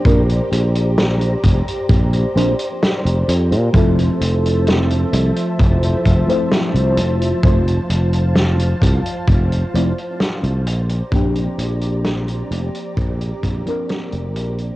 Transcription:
Already playing: G4 C5 D5 A#5
0.05 A#1 F3 A#3 C4 D4 A#4, kick, closed hi-hat
0.29 closed hi-hat
0.52 A#1, closed hi-hat
0.75 closed hi-hat
0.98 snare, closed hi-hat
1.21 closed hi-hat
1.44 F1, kick, closed hi-hat
1.68 closed hi-hat
1.89 A#1, kick, closed hi-hat
2.13 closed hi-hat
2.35 A#1 F3 A#3 C4 D4 C5, closed hi-hat
2.59 closed hi-hat
2.83 snare, closed hi-hat
3.05 F1, closed hi-hat
3.28 F2, closed hi-hat
3.52 A#2, closed hi-hat
3.73 F1 F3 A3 C4 E4 A4 E5 A5, kick, closed hi-hat
3.99 closed hi-hat
4.21 F1, closed hi-hat
4.46 closed hi-hat
4.67 snare, closed hi-hat
4.90 closed hi-hat
5.13 C2, closed hi-hat
5.36 closed hi-hat
5.59 F1, kick, closed hi-hat
5.83 closed hi-hat
6.05 F1, kick, closed hi-hat
6.27 F3 A3 C4 E4 C5, closed hi-hat
6.51 snare, closed hi-hat
6.74 C2, closed hi-hat
6.97 F1, closed hi-hat
7.22 closed hi-hat
7.43 F1 F3 A3 C4 E4 C5 F5, kick, closed hi-hat
7.68 closed hi-hat
7.90 F1, closed hi-hat
8.13 closed hi-hat
8.36 snare, closed hi-hat
8.60 closed hi-hat
8.82 C2, kick, closed hi-hat
9.06 closed hi-hat
9.28 F1, kick, closed hi-hat
9.52 closed hi-hat
9.74 F1 F3 A3 C4 E4 D5, closed hi-hat
9.98 closed hi-hat
10.20 snare, closed hi-hat
10.43 C2, closed hi-hat
10.66 A#1 G4 D5 A#5, closed hi-hat
10.89 closed hi-hat
11.12 A#1 F3 A#3 C4 D4 G4, kick, closed hi-hat
11.36 closed hi-hat
11.58 A#1, closed hi-hat
11.82 closed hi-hat
12.05 snare, closed hi-hat
12.28 closed hi-hat
12.51 F1, closed hi-hat
12.75 closed hi-hat
12.97 A#1, kick, closed hi-hat
13.21 closed hi-hat
13.43 A#1, kick, closed hi-hat
13.65 F3 A#3 C4 D4 A#4, closed hi-hat
13.89 snare, closed hi-hat
14.12 F1, closed hi-hat
14.36 A#1, closed hi-hat
14.59 closed hi-hat

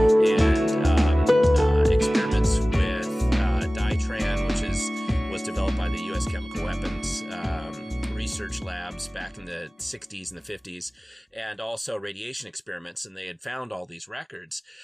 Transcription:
Already playing: D3 A3 D4 E4 F#4 A4 B4 D5
0.09 cabasa
0.26 cabasa
0.37 D2 A3 D4 E4 F#4 C#5, kick, open hi-hat, cabasa
0.56 open hi-hat
0.68 cabasa
0.84 D2, open hi-hat, cabasa
0.98 snare, open hi-hat, cabasa
1.27 B4, cabasa
1.43 D2, kick, open hi-hat, cabasa
1.56 A4, open hi-hat, cabasa
1.85 A1, kick, cabasa
2.01 A3 D4 E4 F#4 B4, open hi-hat, cabasa
2.15 snare, open hi-hat, cabasa
2.31 A1, open hi-hat
2.44 kick, cabasa
2.61 cabasa
2.72 B1 A3 D4 E4 F#4 C#5 C#6, kick, cabasa
3.03 cabasa
3.20 B1, cabasa
3.32 snare, cabasa
3.62 kick, cabasa
3.78 B1, cabasa
3.91 kick, cabasa
4.19 F#1 A3 D4 E4 F#4 D5, cabasa
4.37 cabasa
4.50 snare, cabasa
4.67 F#1
4.79 cabasa
4.97 cabasa
5.08 B1 A3 D4 E4 F#4 C#5, kick, cabasa
5.38 cabasa
5.56 B1, cabasa
5.68 snare, cabasa
5.97 cabasa
6.14 B1, cabasa
6.27 kick, cabasa
6.55 F#1 A3 D4 E4 F#4 D5, cabasa
6.73 cabasa
6.85 snare, cabasa
7.03 F#1
7.15 cabasa
7.31 cabasa
7.43 B1 A3 D4 E4 F#4 C#5, kick, cabasa
7.73 cabasa
7.90 B1, cabasa
8.03 snare, cabasa
8.32 kick, cabasa
8.49 B1, cabasa
8.62 kick, cabasa
8.89 F#1 A3 D4 E4 F#4 D5, cabasa
9.08 cabasa
9.21 snare, cabasa
9.38 F#1
9.50 cabasa
9.67 cabasa
9.78 B1 A3 D4 E4 F#4 C#5, kick, cabasa
10.09 cabasa
10.26 B1, cabasa
10.39 snare, cabasa
10.68 cabasa
10.85 B1, cabasa
10.97 kick, cabasa
11.26 F#1, cabasa
11.42 A3 D4 E4 F#4 B4, cabasa
11.56 snare, cabasa
11.73 F#1
11.86 cabasa
12.03 cabasa

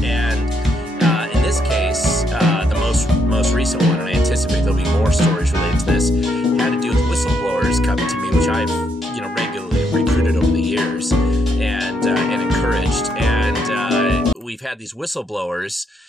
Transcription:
Already playing: B1 F#3 G#3 D4 F#4
0.17 shaker
0.30 closed hi-hat, shaker
0.51 closed hi-hat, shaker
0.63 kick, closed hi-hat, shaker
0.86 shaker
1.00 finger snap, snare, closed hi-hat, shaker
1.20 shaker
1.33 C#2 D4 G#4 C#5, kick, closed hi-hat, shaker
1.54 D5, shaker
1.69 E5, closed hi-hat, shaker
1.90 shaker
2.04 A#1 D4 G#4 C#5 D5, kick, closed hi-hat
2.27 closed hi-hat, shaker
2.40 C#5, finger snap, snare, closed hi-hat, shaker
2.60 C#2, shaker
2.75 A#1 D4 G#4 C#5 D5, open hi-hat, shaker
2.94 kick, shaker
3.08 B1 C#3 F#3 A#3 C#4 D#4 D#5, kick, closed hi-hat, shaker
3.31 shaker
3.44 C#5, closed hi-hat, shaker
3.66 shaker
3.79 A#4, finger snap, snare, closed hi-hat, shaker
4.00 shaker
4.13 C#2 F#4 A#4 C#5, kick, closed hi-hat, shaker
4.35 shaker
4.48 B1 C#3 D#3 G#3 C#4, closed hi-hat, shaker
4.70 shaker
4.85 D#2 D#4 G#4 C#5, closed hi-hat, shaker
5.06 kick, shaker
5.18 C#4 D#4 F#4, finger snap, snare, closed hi-hat, shaker
5.39 C#2, shaker
5.53 A#1 C#4 D#4 F#4 G#4 C#5, open hi-hat
5.73 kick, shaker
5.87 B1 B2 B3 D#4 G#4, kick, closed hi-hat, shaker
6.10 shaker
6.23 A#4, closed hi-hat
6.43 B2 B3 D#4 F#4, closed hi-hat, shaker
6.52 G#4 A#4
6.59 G#4, finger snap, cross-stick, closed hi-hat, shaker
6.79 shaker
6.89 C#2 A#4, kick, shaker
6.94 D#4 G#4 B4, open hi-hat
7.13 closed hi-hat, shaker
7.27 kick, closed hi-hat, shaker
7.49 shaker
7.62 B1 B2 B3 D#4 F#4 G#4 B4, kick, closed hi-hat, shaker
7.86 shaker
7.98 C#5, finger snap, cross-stick, closed hi-hat, shaker
8.19 shaker
8.32 E2 E3 B3 D#4 G4 G#4 B4, kick, closed hi-hat, shaker
8.41 G#4
8.54 closed hi-hat, shaker
8.67 A#4, closed hi-hat, shaker
8.89 shaker
9.02 G#4, closed hi-hat
9.23 shaker
9.37 finger snap, cross-stick, closed hi-hat, shaker
9.58 shaker
9.71 G#2 D#4 G#4 B4, kick, open hi-hat, shaker
9.92 E3 B3 D#4 A#4, closed hi-hat, shaker
10.06 D#2 D#4 G#4 B4, kick, closed hi-hat, shaker
10.28 shaker
10.41 E2 E3 B3 D#4 B4, kick, closed hi-hat, shaker
10.63 closed hi-hat, shaker
10.77 finger snap, cross-stick, closed hi-hat, shaker
10.98 shaker
11.11 B1 B2 B3 D4 F#4 G#4 A#4 C#5, kick, closed hi-hat, shaker
11.33 closed hi-hat, shaker
11.45 G#3 D4 F#4, closed hi-hat, shaker
11.68 shaker
11.80 A#4, closed hi-hat
12.01 B2 B3 D4 F#4 G#4 A#4, shaker
12.16 finger snap, cross-stick, closed hi-hat, shaker
12.36 shaker
12.50 A#1 D4 G#4 A#4, kick, closed hi-hat, shaker
12.71 closed hi-hat, shaker
12.85 G#4, kick, closed hi-hat, shaker
13.07 shaker
13.20 C#2 B2 B3 D4 F#4 G#4 A#4 B4 C#5, kick, closed hi-hat, shaker
13.42 closed hi-hat, shaker
13.55 C#5, finger snap, cross-stick, closed hi-hat, shaker
13.76 shaker
13.89 B2 B3 D4 F#4 G#4 A#4 D5 E5, closed hi-hat, shaker
14.10 kick, closed hi-hat, shaker
14.25 B1 B2 C#3 F#3 A#3 D#4 E4 C#5 D#5, closed hi-hat, shaker

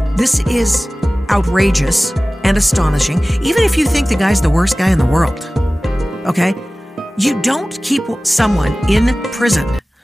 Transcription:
Already playing: G#1 D3 A#3 C4 G#4
0.06 high agogo
0.18 C5, cross-stick, shaker
0.34 G#1, high agogo, shaker
0.45 A#1 D3 A#3 C4 G4 A#4, kick, shaker
0.54 G#4
0.63 high agogo
0.74 cross-stick, shaker
0.90 high agogo, shaker
1.03 C2 A#4, kick, shaker
1.31 A#1 C5, cross-stick, high agogo, shaker
1.46 A#4, shaker
1.58 G1 F3 G#3 B3 G4 B4, kick, cross-stick, high agogo, shaker
1.87 A#4, cross-stick, shaker
2.04 B4, high agogo, shaker
2.16 kick, low woodblock, shaker
2.32 high agogo
2.45 F1 D5, cross-stick, shaker
2.61 high agogo, shaker
2.71 G1 F3 G#3 B3 G4 B4, kick, shaker
2.89 high agogo
3.01 cross-stick, shaker
3.16 B1, high agogo, shaker
3.29 kick, shaker
3.45 A#4
3.58 B1 B4, cross-stick, high agogo, shaker
3.73 shaker
3.85 C2 D3 A#3 D4 F4 A#4, kick, cross-stick, high agogo, shaker
3.91 D#3
4.14 G4, cross-stick, shaker
4.30 A#1 A#4, high agogo, shaker
4.42 kick, low woodblock, shaker
4.59 high agogo
4.71 C5, cross-stick, shaker
4.87 A#1, high agogo, shaker
4.98 C2 D#3 A#3 D4 F4 A#4, kick, shaker
5.16 high agogo
5.27 cross-stick, shaker
5.43 high agogo, shaker
5.56 D#2 A#4, kick, shaker
5.83 F1 F3 G#3 D#4 G4 C5, cross-stick, high agogo, shaker
5.99 A#4, shaker
6.13 C5
6.41 A#4
6.57 C5
6.98 D#5
7.25 F3 G#3 D#4 G4 C5
7.98 A#4
8.11 C5
8.38 A#1 F3 G#3 A#3 C4 D4 G#4, kick, cross-stick, crash, high agogo, shaker
8.55 shaker
8.67 G4, cross-stick, shaker
8.83 G#1 G#4, high agogo, shaker
8.95 A#4, kick, shaker
9.11 high agogo, shaker
9.24 C5, cross-stick, open hi-hat, shaker
9.40 high agogo, shaker
9.51 A#1 F3 A#3 C4 D4 G#4 A#4 C5, kick, shaker
9.68 high agogo, shaker

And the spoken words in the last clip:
This is outrageous and astonishing, even if you think the guy's the worst guy in the world. Okay? You don't keep someone in prison